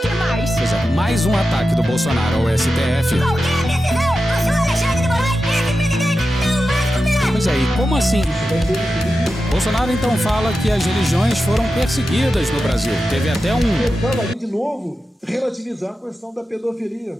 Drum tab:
RD |----------------|----------------|----------------|----------------|
SD |----------------|----------------|----------------|----------------|
BD |----------------|----------------|----------------|----------------|

RD |x-x-x-x-x-x-x-x-|x-x-x-x-x-x-x-x-|x-x-x-x-x-x-x-x-|
SD |---o----o-------|---o----o-------|---o----o-------|
BD |o--o------o-o---|o--o------o-o---|o--o------o-o---|